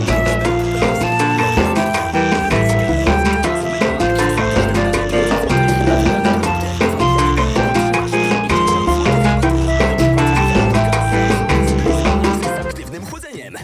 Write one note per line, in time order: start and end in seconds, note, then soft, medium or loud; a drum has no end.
0.00 0.41 E3 medium
0.00 0.42 G3 medium
0.00 0.42 C#4 medium
0.07 0.95 A#1 loud
0.07 0.47 E5 loud
0.07 high bongo soft
0.07 low bongo medium
0.07 high conga soft
0.07 low timbale medium
0.07 short guiro medium
0.07 claves medium
0.07 maracas medium
0.26 high bongo soft
0.26 high conga soft
0.26 low timbale medium
0.26 short guiro medium
0.26 maracas soft
0.45 0.76 F3 medium
0.45 0.76 F4 medium
0.45 0.76 F5 medium
0.45 0.64 F5 medium
0.45 high bongo medium
0.45 high conga soft
0.45 high timbale medium
0.45 long guiro medium
0.45 maracas medium
0.64 1.05 F5 medium
0.64 high bongo soft
0.64 high conga soft
0.64 maracas soft
0.82 1.02 C3 medium
0.82 0.98 A3 medium
0.82 0.98 A4 medium
0.82 0.98 A#4 medium
0.82 high bongo medium
0.82 high conga medium
0.82 high timbale medium
0.82 low timbale medium
0.82 short guiro medium
0.82 claves medium
0.82 maracas soft
1.00 1.53 A#2 medium
1.00 1.32 F3 medium
1.00 1.32 F4 medium
1.00 1.32 F5 medium
1.00 1.38 A5 loud
1.00 high bongo soft
1.00 high conga soft
1.00 short guiro medium
1.00 maracas medium
1.19 1.39 D3 medium
1.19 high bongo medium
1.19 high conga soft
1.19 high timbale medium
1.19 long guiro medium
1.19 maracas medium
1.38 1.70 A#3 medium
1.38 1.70 A4 medium
1.38 1.70 A#4 medium
1.38 1.74 A5 loud
1.38 high bongo soft
1.38 high conga soft
1.38 high timbale medium
1.38 claves medium
1.38 maracas soft
1.56 2.44 E2 medium
1.56 1.89 C3 medium
1.56 high bongo medium
1.56 low bongo medium
1.56 high conga medium
1.56 low timbale medium
1.56 short guiro medium
1.56 maracas soft
1.76 2.07 E3 medium
1.76 2.07 E4 medium
1.76 2.07 E5 medium
1.76 2.11 G5 medium
1.76 high conga medium
1.76 high timbale medium
1.76 short guiro medium
1.76 maracas medium
1.94 high bongo medium
1.94 high conga soft
1.94 high timbale medium
1.94 long guiro medium
1.94 claves medium
1.94 maracas medium
2.13 2.33 E3 medium
2.13 2.44 G3 medium
2.13 2.44 G4 medium
2.13 2.44 A#4 medium
2.13 2.49 G5 loud
2.13 high bongo soft
2.13 high conga soft
2.13 maracas soft
2.32 high bongo medium
2.32 high conga medium
2.32 high timbale medium
2.32 low timbale medium
2.32 short guiro medium
2.32 maracas soft
2.50 2.85 A1 medium
2.50 2.95 E3 medium
2.50 2.82 G3 medium
2.50 2.82 G4 medium
2.50 2.82 A4 medium
2.50 3.03 E5 loud
2.50 high bongo soft
2.50 high conga soft
2.50 low conga medium
2.50 high timbale medium
2.50 short guiro medium
2.50 claves medium
2.50 maracas medium
2.69 high bongo medium
2.69 high conga soft
2.69 long guiro medium
2.69 maracas medium
2.87 3.05 C#2 medium
2.87 3.04 E3 medium
2.87 3.04 E4 medium
2.87 3.04 E5 medium
2.87 high bongo soft
2.87 high conga soft
2.87 maracas soft
3.06 3.94 D2 medium
3.06 3.38 G3 medium
3.06 3.38 G4 medium
3.06 3.38 A4 medium
3.06 3.46 G5 loud
3.06 high bongo medium
3.06 low bongo medium
3.06 high conga medium
3.06 high timbale medium
3.06 low timbale medium
3.06 short guiro medium
3.06 claves medium
3.06 maracas soft
3.25 3.36 G3 medium
3.25 high conga medium
3.25 high timbale medium
3.25 short guiro medium
3.25 maracas medium
3.43 3.75 F3 medium
3.43 3.75 F4 medium
3.43 3.62 E5 medium
3.43 3.75 F5 medium
3.43 high bongo medium
3.43 high conga soft
3.43 high timbale medium
3.43 long guiro medium
3.43 maracas medium
3.62 3.98 E5 medium
3.62 high bongo soft
3.62 high conga soft
3.62 maracas soft
3.81 4.01 C3 medium
3.81 3.97 A3 medium
3.81 3.97 A4 medium
3.81 3.97 C5 medium
3.81 high bongo medium
3.81 high conga medium
3.81 high timbale medium
3.81 low timbale medium
3.81 short guiro medium
3.81 claves medium
3.81 maracas soft
4.00 4.52 A1 medium
4.00 4.31 F3 medium
4.00 4.31 F4 medium
4.00 4.35 C5 medium
4.00 4.31 F5 medium
4.00 high bongo soft
4.00 high conga soft
4.00 short guiro medium
4.00 maracas medium
4.18 4.39 D3 medium
4.18 high bongo medium
4.18 high conga soft
4.18 high timbale medium
4.18 long guiro medium
4.18 maracas medium
4.37 4.68 A3 medium
4.37 4.68 A4 medium
4.37 4.68 C5 medium
4.37 4.73 C5 medium
4.37 high bongo soft
4.37 high conga soft
4.37 high timbale medium
4.37 claves medium
4.37 maracas soft
4.56 5.44 G1 medium
4.56 4.87 C3 medium
4.56 high bongo medium
4.56 low bongo medium
4.56 high conga medium
4.56 low timbale medium
4.56 short guiro medium
4.56 maracas soft
4.74 5.05 F3 medium
4.74 5.05 F4 medium
4.74 5.10 D5 medium
4.74 5.05 F5 medium
4.74 high conga medium
4.74 high timbale medium
4.74 short guiro medium
4.74 maracas medium
4.93 high bongo medium
4.93 high timbale medium
4.93 long guiro medium
4.93 claves medium
4.93 maracas medium
5.12 5.32 F3 medium
5.12 5.43 A#3 medium
5.12 5.43 A#4 medium
5.12 5.43 D5 medium
5.12 5.48 D5 medium
5.12 high conga soft
5.12 maracas soft
5.18 high bongo medium
5.31 high conga medium
5.31 high timbale loud
5.31 short guiro medium
5.31 maracas soft
5.43 high bongo medium
5.49 6.02 C2 medium
5.49 5.94 F3 medium
5.49 5.80 G3 medium
5.49 5.80 G4 medium
5.49 5.81 A#4 medium
5.49 6.03 G5 medium
5.49 high conga soft
5.49 low conga medium
5.49 short guiro medium
5.49 claves medium
5.49 maracas medium
5.68 low bongo medium
5.68 high conga soft
5.68 low conga medium
5.68 long guiro medium
5.68 maracas medium
5.81 low bongo medium
5.87 6.02 E3 medium
5.87 6.03 E4 medium
5.87 6.03 E5 medium
5.87 high conga soft
5.87 low timbale medium
5.87 maracas soft
5.93 low bongo medium
6.05 6.94 F2 medium
6.05 6.36 G3 medium
6.05 6.37 G4 medium
6.05 6.37 A#4 medium
6.05 6.41 G5 medium
6.05 low bongo medium
6.05 high conga medium
6.05 low timbale medium
6.05 short guiro medium
6.05 claves medium
6.05 maracas soft
6.25 6.35 G3 medium
6.25 high conga medium
6.25 low timbale loud
6.25 short guiro medium
6.25 maracas medium
6.31 low bongo medium
6.43 6.74 F3 medium
6.43 6.74 F4 medium
6.43 6.74 F5 medium
6.43 6.61 A5 medium
6.43 high bongo medium
6.43 high timbale medium
6.43 long guiro medium
6.43 maracas medium
6.62 high bongo soft
6.62 high conga soft
6.62 maracas soft
6.80 7.00 C3 medium
6.80 6.96 A3 medium
6.80 6.96 A4 medium
6.80 6.97 C5 medium
6.80 high bongo medium
6.80 high conga medium
6.80 high timbale medium
6.80 low timbale medium
6.80 short guiro medium
6.80 claves medium
6.80 maracas soft
6.99 7.52 C2 medium
6.99 7.30 F3 medium
6.99 7.31 F4 medium
6.99 7.31 F5 medium
6.99 7.35 C6 loud
6.99 high bongo soft
6.99 high conga soft
6.99 short guiro medium
6.99 maracas medium
7.18 7.38 D3 medium
7.18 high bongo medium
7.18 high conga soft
7.18 high timbale medium
7.18 long guiro medium
7.18 maracas medium
7.37 7.68 A3 medium
7.37 7.68 A4 medium
7.37 7.68 C5 medium
7.37 7.43 C6 medium
7.37 high bongo soft
7.37 high timbale medium
7.37 claves medium
7.37 maracas soft
7.55 8.43 A#1 medium
7.55 7.87 C3 medium
7.55 7.91 G5 medium
7.55 high bongo medium
7.55 low bongo medium
7.55 high conga medium
7.55 low timbale medium
7.55 short guiro medium
7.55 maracas soft
7.74 8.05 F3 medium
7.74 8.06 F4 medium
7.74 8.06 F5 medium
7.74 high conga medium
7.74 high timbale medium
7.74 short guiro medium
7.74 maracas medium
7.93 7.99 G#5 loud
7.93 high bongo medium
7.93 high conga soft
7.93 high timbale medium
7.93 long guiro medium
7.93 claves medium
7.93 maracas medium
8.12 8.32 F3 medium
8.12 8.43 G#3 medium
8.12 8.43 G#4 medium
8.12 8.43 A#4 medium
8.12 8.47 G#5 medium
8.12 high bongo soft
8.12 high conga soft
8.12 maracas soft
8.31 high bongo medium
8.31 high conga loud
8.31 high timbale medium
8.31 low timbale medium
8.31 short guiro medium
8.31 maracas soft
8.49 8.84 F2 medium
8.49 8.94 F3 medium
8.49 8.80 G#3 medium
8.49 8.80 G#4 medium
8.49 8.80 A#4 medium
8.49 8.85 C6 loud
8.49 high bongo soft
8.49 high conga soft
8.49 low conga medium
8.49 high timbale medium
8.49 short guiro medium
8.49 claves medium
8.49 maracas medium
8.67 high bongo medium
8.67 high conga soft
8.67 low conga medium
8.67 long guiro medium
8.67 maracas medium
8.86 9.04 D2 medium
8.86 9.02 F3 medium
8.86 9.02 F4 medium
8.86 9.02 F5 medium
8.86 8.93 C6 medium
8.86 high bongo soft
8.86 high conga soft
8.86 maracas soft
9.05 9.93 C2 medium
9.05 9.36 G#3 medium
9.05 9.36 G#4 medium
9.05 9.36 A#4 medium
9.05 9.40 F5 medium
9.05 high bongo medium
9.05 low bongo medium
9.05 high conga medium
9.05 high timbale medium
9.05 low timbale medium
9.05 short guiro medium
9.05 claves medium
9.05 maracas soft
9.24 9.34 G#3 medium
9.24 high conga medium
9.24 high timbale medium
9.24 short guiro medium
9.24 maracas medium
9.42 9.73 E3 medium
9.42 9.74 E4 medium
9.42 9.74 E5 medium
9.42 9.49 G5 medium
9.42 high bongo medium
9.42 high timbale medium
9.42 long guiro medium
9.42 maracas medium
9.61 high bongo soft
9.61 high conga soft
9.61 maracas soft
9.67 10.19 E5 medium
9.80 10.00 C3 medium
9.80 9.96 G3 medium
9.80 9.96 G4 medium
9.80 9.96 A4 medium
9.80 high bongo medium
9.80 high conga medium
9.80 high timbale medium
9.80 low timbale medium
9.80 short guiro medium
9.80 claves medium
9.80 maracas soft
9.98 10.51 C2 loud
9.98 10.30 E3 medium
9.98 10.30 E4 medium
9.98 10.30 E5 medium
9.98 high bongo soft
9.98 high conga soft
9.98 short guiro medium
9.98 maracas medium
10.17 10.38 D3 medium
10.17 10.73 A5 loud
10.17 high bongo medium
10.17 high conga soft
10.17 high timbale medium
10.17 long guiro medium
10.17 maracas medium
10.36 10.67 G3 medium
10.36 10.68 G4 medium
10.36 10.68 A4 medium
10.36 high bongo soft
10.36 high conga soft
10.36 high timbale medium
10.36 claves medium
10.36 maracas soft
10.55 11.43 A1 medium
10.55 10.75 C3 medium
10.55 high bongo medium
10.55 low bongo medium
10.55 high conga medium
10.55 low timbale medium
10.55 short guiro medium
10.55 maracas soft
10.74 11.05 E3 medium
10.74 11.05 E4 medium
10.74 11.05 E5 medium
10.74 12.01 G5 medium
10.74 high conga medium
10.74 high timbale medium
10.74 short guiro medium
10.74 maracas medium
10.93 high bongo medium
10.93 high timbale medium
10.93 long guiro medium
10.93 claves medium
10.93 maracas medium
11.11 11.31 E3 medium
11.11 11.43 G3 medium
11.11 11.43 G4 medium
11.11 11.43 A4 medium
11.11 high bongo soft
11.11 high conga soft
11.11 maracas soft
11.30 high bongo medium
11.30 high conga medium
11.30 high timbale medium
11.30 low timbale medium
11.30 short guiro medium
11.30 maracas soft
11.49 11.84 C#2 loud
11.49 11.94 E3 medium
11.49 11.80 G3 medium
11.49 11.81 G4 medium
11.49 11.81 A4 medium
11.49 high bongo soft
11.49 high conga soft
11.49 low conga medium
11.49 high timbale medium
11.49 short guiro medium
11.49 claves medium
11.49 maracas medium
11.67 high bongo medium
11.67 high conga soft
11.67 low conga medium
11.67 long guiro medium
11.67 maracas medium
11.86 12.04 C#2 medium
11.86 12.02 E3 medium
11.86 12.02 E4 medium
11.86 12.03 E5 medium
11.86 high bongo medium
11.86 high conga soft
11.86 maracas soft
12.05 12.71 D2 medium
12.05 12.37 G3 medium
12.05 12.37 G4 medium
12.05 12.37 A4 medium
12.05 high conga medium
12.05 high timbale medium
12.05 low timbale medium
12.05 short guiro medium
12.05 claves medium
12.05 maracas soft
12.24 12.34 G3 medium
12.24 low bongo medium
12.24 high conga medium
12.24 high timbale medium
12.24 short guiro medium
12.24 maracas medium
12.43 12.71 F3 medium
12.43 12.71 F4 medium
12.43 12.61 C5 medium
12.43 12.71 F5 medium
12.43 high bongo medium
12.43 high conga soft
12.43 high timbale medium
12.43 maracas medium
12.61 12.71 C5 medium
12.61 high bongo soft
12.61 high conga soft
12.61 maracas soft